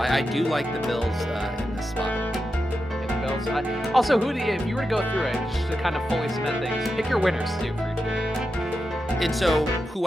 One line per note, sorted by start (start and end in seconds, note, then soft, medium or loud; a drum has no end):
0.00 0.24 C3 medium
0.00 0.24 F3 medium
0.07 0.96 B1 medium
0.07 0.40 F3 loud
0.07 0.26 A3 loud
0.07 0.39 F4 medium
0.07 0.40 F5 medium
0.07 cowbell medium
0.07 high conga medium
0.07 low agogo loud
0.26 0.44 G#3 medium
0.26 cowbell medium
0.26 high conga medium
0.26 low agogo medium
0.45 0.64 D3 medium
0.45 0.77 F3 medium
0.45 0.64 F3 medium
0.45 0.63 A3 loud
0.45 0.77 F4 medium
0.45 0.77 F5 medium
0.45 cowbell loud
0.45 high conga soft
0.45 low agogo medium
0.64 1.02 D3 medium
0.64 1.17 F3 medium
0.64 0.99 A3 loud
0.64 high conga soft
0.64 low agogo loud
0.83 0.99 A3 medium
0.83 0.99 A4 medium
0.83 0.99 B4 medium
0.83 cowbell medium
0.83 high conga loud
1.01 1.37 E2 loud
1.01 1.74 B2 medium
1.01 1.74 D3 medium
1.01 1.73 G#3 loud
1.01 1.33 G#3 medium
1.01 1.33 G#4 medium
1.01 1.33 B4 medium
1.01 cowbell medium
1.01 high conga soft
1.01 low agogo loud
1.20 cowbell loud
1.20 high conga soft
1.20 low agogo medium
1.39 1.57 B1 medium
1.39 1.71 G#3 medium
1.39 1.72 G#4 medium
1.39 1.72 B4 medium
1.39 high conga soft
1.39 low agogo loud
1.58 2.47 A1 medium
1.58 cowbell medium
1.58 high conga medium
1.77 2.09 E3 medium
1.77 2.09 E4 medium
1.77 2.09 E5 medium
1.77 high conga soft
1.77 low agogo medium
1.96 2.52 C3 medium
1.96 2.68 E3 medium
1.96 2.31 A3 loud
1.96 cowbell loud
1.96 high conga soft
1.96 low agogo loud
2.15 2.30 A3 medium
2.15 2.31 A4 medium
2.15 2.31 B4 medium
2.15 high conga soft
2.33 2.50 A3 medium
2.33 2.38 C4 loud
2.33 2.50 A4 medium
2.33 2.50 B4 medium
2.33 cowbell medium
2.33 high conga loud
2.33 low agogo loud
2.47 2.53 B3 medium
2.52 3.05 D2 loud
2.52 3.24 C3 medium
2.52 2.84 F3 medium
2.52 3.25 F3 medium
2.52 3.07 A3 loud
2.52 2.84 F4 medium
2.52 2.84 F5 medium
2.52 cowbell medium
2.52 high conga soft
2.71 cowbell loud
2.71 high conga soft
2.71 low agogo medium
2.90 3.06 A3 medium
2.90 3.06 A4 medium
2.90 3.06 C5 medium
2.90 high conga soft
3.08 3.97 B1 medium
3.08 3.40 F3 medium
3.08 3.26 A3 medium
3.08 3.40 F4 medium
3.08 3.40 F5 medium
3.08 cowbell medium
3.08 high conga medium
3.08 low timbale medium
3.08 low agogo loud
3.26 3.45 G#3 medium
3.26 cowbell medium
3.26 high conga medium
3.26 low agogo medium
3.46 3.65 D3 medium
3.46 3.77 F3 loud
3.46 3.65 F3 medium
3.46 3.55 A3 loud
3.46 3.77 F4 medium
3.46 3.78 F5 medium
3.46 cowbell loud
3.46 high conga soft
3.46 low agogo medium
3.65 4.03 D3 medium
3.65 4.18 F3 medium
3.65 4.00 A3 loud
3.65 high conga soft
3.65 low agogo loud
3.83 3.99 A3 medium
3.83 4.00 A4 medium
3.83 4.00 B4 medium
3.83 cowbell medium
3.83 high conga loud
4.02 4.56 E2 loud
4.02 4.75 B2 medium
4.02 4.75 D3 medium
4.02 4.34 G#3 medium
4.02 4.48 G#3 medium
4.02 4.34 G#4 medium
4.02 4.34 B4 medium
4.02 cowbell medium
4.02 high conga soft
4.02 low agogo medium
4.21 cowbell loud
4.21 high conga soft
4.21 low agogo medium
4.40 4.72 G#3 medium
4.40 4.72 G#4 medium
4.40 4.72 B4 medium
4.40 high conga soft
4.40 low agogo loud
4.59 5.48 A1 medium
4.59 cowbell medium
4.59 high conga medium
4.59 low timbale medium
4.77 5.09 E3 medium
4.77 5.09 E4 medium
4.77 5.09 E5 medium
4.77 high conga soft
4.77 low agogo medium
4.96 5.54 C3 medium
4.96 5.69 E3 medium
4.96 5.33 A3 loud
4.96 cowbell loud
4.96 high conga soft
4.96 low agogo loud
5.16 5.32 A3 medium
5.16 5.32 A4 medium
5.16 5.32 B4 medium
5.16 high conga soft
5.34 5.50 A3 medium
5.34 5.47 C4 loud
5.34 5.51 A4 medium
5.34 5.51 B4 medium
5.34 cowbell medium
5.34 high conga loud
5.34 low agogo loud
5.48 5.54 B3 medium
5.53 6.06 D2 loud
5.53 6.26 C3 medium
5.53 5.85 F3 medium
5.53 6.26 F3 medium
5.53 6.11 A3 loud
5.53 5.85 F4 medium
5.53 5.85 F5 medium
5.53 cowbell medium
5.72 cowbell loud
5.72 high conga soft
5.72 low agogo medium
5.91 6.07 A3 medium
5.91 6.07 A4 medium
5.91 6.07 C5 medium
5.91 high conga soft
6.09 6.98 B1 medium
6.09 6.41 F3 medium
6.09 6.29 A3 loud
6.09 6.41 F4 medium
6.09 6.41 F5 medium
6.09 cowbell medium
6.09 high conga medium
6.09 low timbale medium
6.09 low agogo loud
6.28 6.49 G#3 medium
6.28 cowbell medium
6.28 high conga medium
6.28 low agogo medium
6.46 6.66 D3 medium
6.46 6.78 F3 medium
6.46 6.66 F3 medium
6.46 6.58 A3 loud
6.46 6.79 F4 medium
6.46 6.79 F5 loud
6.46 cowbell loud
6.46 high conga soft
6.46 low agogo medium
6.66 7.03 D3 medium
6.66 7.20 F3 medium
6.66 7.03 A3 loud
6.66 high conga soft
6.66 low agogo loud
6.85 7.00 A3 medium
6.85 7.01 A4 medium
6.85 7.01 B4 medium
6.85 cowbell medium
6.85 high conga loud
7.03 7.57 E2 loud
7.03 7.76 B2 medium
7.03 7.75 D3 medium
7.03 7.35 G#3 medium
7.03 7.80 G#3 loud
7.03 7.35 G#4 medium
7.03 7.35 B4 medium
7.03 cowbell medium
7.03 high conga soft
7.03 low agogo medium
7.22 cowbell loud
7.22 high conga soft
7.22 low agogo medium
7.40 7.73 G#3 medium
7.40 7.73 G#4 medium
7.40 7.73 B4 medium
7.40 high conga soft
7.40 low agogo loud
7.59 8.49 A1 medium
7.59 cowbell medium
7.59 high conga medium
7.59 low timbale medium
7.78 8.09 E3 medium
7.78 8.09 E4 medium
7.78 8.09 E5 loud
7.78 high conga soft
7.78 low agogo medium
7.97 8.54 C3 medium
7.97 8.70 E3 medium
7.97 8.35 A3 loud
7.97 cowbell loud
7.97 high conga soft
7.97 low agogo loud
8.16 8.32 A3 medium
8.16 8.32 A4 medium
8.16 8.32 B4 medium
8.16 high conga soft
8.35 8.50 A3 medium
8.35 8.46 C4 loud
8.35 8.50 A4 medium
8.35 8.51 B4 medium
8.35 cowbell medium
8.35 high conga medium
8.35 low agogo loud
8.53 9.06 D2 loud
8.53 9.26 C3 medium
8.53 8.85 F3 medium
8.53 9.11 F3 medium
8.53 9.08 A3 loud
8.53 8.85 F4 medium
8.53 8.85 F5 medium
8.53 cowbell medium
8.53 high conga soft
8.72 cowbell loud
8.72 high conga soft
8.72 low agogo medium
8.90 9.06 A3 medium
8.90 9.07 A4 medium
8.90 9.07 C5 medium
8.90 high conga soft
9.08 9.45 B1 loud
9.08 9.40 F3 medium
9.08 9.46 F3 medium
9.08 9.46 C4 medium
9.08 9.40 F4 medium
9.08 9.40 F5 medium
9.08 cowbell medium
9.08 high conga medium
9.08 low agogo loud
9.13 9.47 A3 loud
9.29 cowbell medium
9.29 high conga medium
9.29 low agogo medium
9.47 9.62 B1 loud
9.47 9.57 F3 loud
9.47 9.57 A3 loud
9.47 9.57 B3 loud
9.47 9.59 F4 loud
9.47 9.59 A4 loud
9.47 9.59 B4 loud
9.47 cowbell loud
9.47 high conga loud
9.47 high timbale loud
9.66 9.81 B1 loud
9.66 9.76 F3 loud
9.66 9.76 A3 loud
9.66 9.76 B3 loud
9.66 9.79 F4 loud
9.66 9.79 A4 loud
9.66 9.79 B4 loud
9.66 cowbell loud
9.66 high conga loud
9.66 high timbale loud